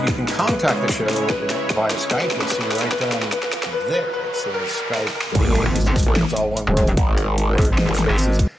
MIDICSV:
0, 0, Header, 1, 9, 480
1, 0, Start_track
1, 0, Tempo, 405405
1, 575, Time_signature, 4, 2, 24, 8
1, 10037, End_track
2, 0, Start_track
2, 0, Title_t, "Grand piano"
2, 0, Program_c, 0, 0
2, 0, Note_on_c, 0, 71, 94
2, 482, Note_off_c, 0, 71, 0
2, 575, Note_on_c, 0, 71, 90
2, 1442, Note_off_c, 0, 71, 0
2, 1536, Note_on_c, 0, 71, 96
2, 2403, Note_off_c, 0, 71, 0
2, 2496, Note_on_c, 0, 71, 92
2, 2957, Note_off_c, 0, 71, 0
2, 2976, Note_on_c, 0, 71, 96
2, 3437, Note_off_c, 0, 71, 0
2, 3456, Note_on_c, 0, 71, 103
2, 3917, Note_off_c, 0, 71, 0
2, 3936, Note_on_c, 0, 71, 99
2, 4397, Note_off_c, 0, 71, 0
2, 4416, Note_on_c, 0, 71, 96
2, 4637, Note_off_c, 0, 71, 0
2, 4656, Note_on_c, 0, 71, 105
2, 4877, Note_off_c, 0, 71, 0
2, 4896, Note_on_c, 0, 71, 100
2, 5117, Note_off_c, 0, 71, 0
2, 5135, Note_on_c, 0, 71, 102
2, 5357, Note_off_c, 0, 71, 0
2, 5375, Note_on_c, 0, 70, 108
2, 5597, Note_off_c, 0, 70, 0
2, 5615, Note_on_c, 0, 70, 99
2, 5837, Note_off_c, 0, 70, 0
2, 5855, Note_on_c, 0, 70, 101
2, 6077, Note_off_c, 0, 70, 0
2, 6095, Note_on_c, 0, 70, 105
2, 6317, Note_off_c, 0, 70, 0
2, 10037, End_track
3, 0, Start_track
3, 0, Title_t, "Supersaw synth"
3, 0, Program_c, 1, 81
3, 0, Note_on_c, 1, 44, 81
3, 0, Note_on_c, 1, 56, 74
3, 0, Note_on_c, 1, 63, 74
3, 0, Note_on_c, 1, 71, 91
3, 528, Note_off_c, 1, 71, 0
3, 537, Note_off_c, 1, 63, 0
3, 556, Note_off_c, 1, 44, 0
3, 575, Note_on_c, 1, 64, 77
3, 575, Note_on_c, 1, 73, 90
3, 576, Note_on_c, 1, 49, 82
3, 2448, Note_off_c, 1, 56, 0
3, 2476, Note_off_c, 1, 49, 0
3, 2476, Note_off_c, 1, 64, 0
3, 2476, Note_off_c, 1, 73, 0
3, 2496, Note_on_c, 1, 45, 83
3, 2496, Note_on_c, 1, 57, 76
3, 2496, Note_on_c, 1, 61, 73
3, 2496, Note_on_c, 1, 71, 91
3, 4396, Note_off_c, 1, 71, 0
3, 4397, Note_off_c, 1, 45, 0
3, 4397, Note_off_c, 1, 57, 0
3, 4397, Note_off_c, 1, 61, 0
3, 10037, End_track
4, 0, Start_track
4, 0, Title_t, "Wobble bass"
4, 0, Program_c, 2, 39
4, 6336, Note_on_c, 2, 32, 99
4, 6680, Note_off_c, 2, 32, 0
4, 7179, Note_on_c, 2, 33, 100
4, 7400, Note_off_c, 2, 33, 0
4, 8256, Note_on_c, 2, 32, 97
4, 8957, Note_off_c, 2, 32, 0
4, 9340, Note_on_c, 2, 32, 98
4, 9560, Note_off_c, 2, 32, 0
4, 10037, End_track
5, 0, Start_track
5, 0, Title_t, "Wobble bass"
5, 0, Program_c, 3, 39
5, 6700, Note_on_c, 3, 32, 98
5, 7160, Note_off_c, 3, 32, 0
5, 7899, Note_on_c, 3, 27, 97
5, 8237, Note_off_c, 3, 27, 0
5, 8976, Note_on_c, 3, 32, 98
5, 9320, Note_off_c, 3, 32, 0
5, 9580, Note_on_c, 3, 32, 100
5, 10037, Note_off_c, 3, 32, 0
5, 10037, End_track
6, 0, Start_track
6, 0, Title_t, "Impact"
6, 0, Program_c, 4, 103
6, 6335, Note_on_c, 4, 60, 78
6, 8255, Note_off_c, 4, 60, 0
6, 10037, End_track
7, 0, Start_track
7, 0, Title_t, "Noise sweep"
7, 0, Program_c, 5, 103
7, 4415, Note_on_c, 5, 60, 79
7, 6335, Note_off_c, 5, 60, 0
7, 10037, End_track
8, 0, Start_track
8, 0, Title_t, "Riser"
8, 0, Program_c, 6, 103
8, 0, Note_on_c, 6, 60, 77
8, 6335, Note_off_c, 6, 60, 0
8, 10037, End_track
9, 0, Start_track
9, 0, Title_t, "Drums"
9, 95, Note_on_c, 9, 36, 95
9, 95, Note_on_c, 9, 38, 81
9, 95, Note_on_c, 9, 42, 73
9, 214, Note_off_c, 9, 36, 0
9, 214, Note_off_c, 9, 38, 0
9, 214, Note_off_c, 9, 42, 0
9, 335, Note_on_c, 9, 38, 77
9, 335, Note_on_c, 9, 46, 86
9, 454, Note_off_c, 9, 38, 0
9, 454, Note_off_c, 9, 46, 0
9, 460, Note_on_c, 9, 42, 35
9, 575, Note_on_c, 9, 36, 95
9, 576, Note_off_c, 9, 42, 0
9, 576, Note_on_c, 9, 38, 78
9, 576, Note_on_c, 9, 42, 73
9, 694, Note_off_c, 9, 36, 0
9, 694, Note_off_c, 9, 38, 0
9, 694, Note_off_c, 9, 42, 0
9, 816, Note_on_c, 9, 38, 82
9, 816, Note_on_c, 9, 42, 48
9, 934, Note_off_c, 9, 38, 0
9, 934, Note_off_c, 9, 42, 0
9, 1055, Note_on_c, 9, 36, 93
9, 1056, Note_on_c, 9, 38, 80
9, 1056, Note_on_c, 9, 42, 73
9, 1174, Note_off_c, 9, 36, 0
9, 1174, Note_off_c, 9, 38, 0
9, 1174, Note_off_c, 9, 42, 0
9, 1296, Note_on_c, 9, 38, 80
9, 1296, Note_on_c, 9, 42, 45
9, 1337, Note_off_c, 9, 42, 0
9, 1337, Note_on_c, 9, 42, 60
9, 1376, Note_off_c, 9, 42, 0
9, 1376, Note_on_c, 9, 42, 71
9, 1414, Note_off_c, 9, 38, 0
9, 1494, Note_off_c, 9, 42, 0
9, 1535, Note_on_c, 9, 36, 97
9, 1536, Note_on_c, 9, 38, 86
9, 1654, Note_off_c, 9, 36, 0
9, 1654, Note_off_c, 9, 38, 0
9, 1776, Note_on_c, 9, 38, 87
9, 1776, Note_on_c, 9, 42, 50
9, 1894, Note_off_c, 9, 38, 0
9, 1894, Note_off_c, 9, 42, 0
9, 2015, Note_on_c, 9, 36, 96
9, 2016, Note_on_c, 9, 38, 92
9, 2016, Note_on_c, 9, 42, 75
9, 2134, Note_off_c, 9, 36, 0
9, 2134, Note_off_c, 9, 38, 0
9, 2134, Note_off_c, 9, 42, 0
9, 2256, Note_on_c, 9, 38, 86
9, 2256, Note_on_c, 9, 46, 87
9, 2374, Note_off_c, 9, 38, 0
9, 2374, Note_off_c, 9, 46, 0
9, 2380, Note_on_c, 9, 42, 33
9, 2495, Note_on_c, 9, 36, 95
9, 2496, Note_off_c, 9, 42, 0
9, 2496, Note_on_c, 9, 38, 91
9, 2496, Note_on_c, 9, 42, 74
9, 2614, Note_off_c, 9, 36, 0
9, 2614, Note_off_c, 9, 38, 0
9, 2614, Note_off_c, 9, 42, 0
9, 2619, Note_on_c, 9, 38, 78
9, 2736, Note_off_c, 9, 38, 0
9, 2736, Note_on_c, 9, 38, 90
9, 2736, Note_on_c, 9, 42, 51
9, 2854, Note_off_c, 9, 38, 0
9, 2854, Note_off_c, 9, 42, 0
9, 2860, Note_on_c, 9, 38, 81
9, 2976, Note_off_c, 9, 38, 0
9, 2976, Note_on_c, 9, 36, 95
9, 2976, Note_on_c, 9, 38, 90
9, 2976, Note_on_c, 9, 42, 77
9, 3094, Note_off_c, 9, 36, 0
9, 3094, Note_off_c, 9, 38, 0
9, 3094, Note_off_c, 9, 42, 0
9, 3100, Note_on_c, 9, 38, 82
9, 3216, Note_off_c, 9, 38, 0
9, 3216, Note_on_c, 9, 38, 90
9, 3216, Note_on_c, 9, 42, 46
9, 3257, Note_off_c, 9, 42, 0
9, 3257, Note_on_c, 9, 42, 60
9, 3296, Note_off_c, 9, 42, 0
9, 3296, Note_on_c, 9, 42, 76
9, 3335, Note_off_c, 9, 38, 0
9, 3339, Note_on_c, 9, 38, 86
9, 3414, Note_off_c, 9, 42, 0
9, 3455, Note_off_c, 9, 38, 0
9, 3455, Note_on_c, 9, 38, 98
9, 3456, Note_on_c, 9, 36, 102
9, 3574, Note_off_c, 9, 36, 0
9, 3574, Note_off_c, 9, 38, 0
9, 3579, Note_on_c, 9, 38, 87
9, 3696, Note_off_c, 9, 38, 0
9, 3696, Note_on_c, 9, 38, 96
9, 3696, Note_on_c, 9, 42, 53
9, 3814, Note_off_c, 9, 38, 0
9, 3814, Note_off_c, 9, 42, 0
9, 3819, Note_on_c, 9, 38, 84
9, 3935, Note_off_c, 9, 38, 0
9, 3935, Note_on_c, 9, 38, 104
9, 3935, Note_on_c, 9, 42, 81
9, 3936, Note_on_c, 9, 36, 98
9, 4054, Note_off_c, 9, 36, 0
9, 4054, Note_off_c, 9, 38, 0
9, 4054, Note_off_c, 9, 42, 0
9, 4059, Note_on_c, 9, 38, 88
9, 4175, Note_off_c, 9, 38, 0
9, 4175, Note_on_c, 9, 38, 97
9, 4175, Note_on_c, 9, 46, 93
9, 4294, Note_off_c, 9, 38, 0
9, 4294, Note_off_c, 9, 46, 0
9, 4299, Note_on_c, 9, 38, 89
9, 4299, Note_on_c, 9, 42, 36
9, 4418, Note_off_c, 9, 38, 0
9, 4418, Note_off_c, 9, 42, 0
9, 5856, Note_on_c, 9, 38, 70
9, 5974, Note_off_c, 9, 38, 0
9, 6016, Note_on_c, 9, 38, 82
9, 6134, Note_off_c, 9, 38, 0
9, 6176, Note_on_c, 9, 38, 96
9, 6294, Note_off_c, 9, 38, 0
9, 6335, Note_on_c, 9, 42, 79
9, 6335, Note_on_c, 9, 49, 100
9, 6336, Note_on_c, 9, 36, 116
9, 6454, Note_off_c, 9, 36, 0
9, 6454, Note_off_c, 9, 42, 0
9, 6454, Note_off_c, 9, 49, 0
9, 6575, Note_on_c, 9, 26, 72
9, 6575, Note_on_c, 9, 42, 53
9, 6694, Note_off_c, 9, 26, 0
9, 6694, Note_off_c, 9, 42, 0
9, 6815, Note_on_c, 9, 42, 80
9, 6934, Note_off_c, 9, 42, 0
9, 7056, Note_on_c, 9, 26, 50
9, 7056, Note_on_c, 9, 36, 102
9, 7056, Note_on_c, 9, 42, 49
9, 7097, Note_off_c, 9, 42, 0
9, 7097, Note_on_c, 9, 42, 65
9, 7136, Note_off_c, 9, 42, 0
9, 7136, Note_on_c, 9, 42, 81
9, 7174, Note_off_c, 9, 26, 0
9, 7174, Note_off_c, 9, 36, 0
9, 7254, Note_off_c, 9, 42, 0
9, 7295, Note_on_c, 9, 38, 121
9, 7414, Note_off_c, 9, 38, 0
9, 7535, Note_on_c, 9, 42, 54
9, 7654, Note_off_c, 9, 42, 0
9, 7776, Note_on_c, 9, 42, 83
9, 7894, Note_off_c, 9, 42, 0
9, 8015, Note_on_c, 9, 26, 57
9, 8015, Note_on_c, 9, 46, 98
9, 8016, Note_on_c, 9, 36, 61
9, 8134, Note_off_c, 9, 26, 0
9, 8134, Note_off_c, 9, 36, 0
9, 8134, Note_off_c, 9, 46, 0
9, 8139, Note_on_c, 9, 42, 38
9, 8255, Note_off_c, 9, 42, 0
9, 8255, Note_on_c, 9, 42, 82
9, 8256, Note_on_c, 9, 36, 124
9, 8374, Note_off_c, 9, 36, 0
9, 8374, Note_off_c, 9, 42, 0
9, 8496, Note_on_c, 9, 26, 72
9, 8496, Note_on_c, 9, 42, 54
9, 8614, Note_off_c, 9, 26, 0
9, 8614, Note_off_c, 9, 42, 0
9, 8736, Note_on_c, 9, 42, 80
9, 8854, Note_off_c, 9, 42, 0
9, 8976, Note_on_c, 9, 26, 50
9, 8976, Note_on_c, 9, 36, 109
9, 8976, Note_on_c, 9, 42, 50
9, 9017, Note_off_c, 9, 42, 0
9, 9017, Note_on_c, 9, 42, 65
9, 9056, Note_off_c, 9, 42, 0
9, 9056, Note_on_c, 9, 42, 84
9, 9094, Note_off_c, 9, 26, 0
9, 9094, Note_off_c, 9, 36, 0
9, 9174, Note_off_c, 9, 42, 0
9, 9216, Note_on_c, 9, 38, 124
9, 9334, Note_off_c, 9, 38, 0
9, 9339, Note_on_c, 9, 26, 76
9, 9456, Note_on_c, 9, 38, 63
9, 9456, Note_on_c, 9, 42, 53
9, 9458, Note_off_c, 9, 26, 0
9, 9574, Note_off_c, 9, 38, 0
9, 9574, Note_off_c, 9, 42, 0
9, 9696, Note_on_c, 9, 42, 85
9, 9814, Note_off_c, 9, 42, 0
9, 9936, Note_on_c, 9, 36, 62
9, 9936, Note_on_c, 9, 46, 93
9, 10037, Note_off_c, 9, 36, 0
9, 10037, Note_off_c, 9, 46, 0
9, 10037, End_track
0, 0, End_of_file